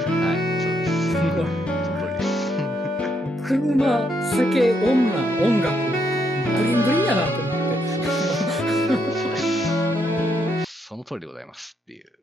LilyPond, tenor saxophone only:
\new Staff \with { instrumentName = "Tenor saxophone" } { \time 4/4 \key a \major \tempo 4 = 113 e'8 fis'4 e'8 cis'8 b8 cis'8 d'8 | cis'8 d'4. r4 d'8 f'8 | e'8 fis'4 e'4. fis'4 | e'8 d'4 cis'4 r8 cis'8 d'8 |
e'8 fis'8 fis'8 e'8 cis'8 a4 fis'8 | }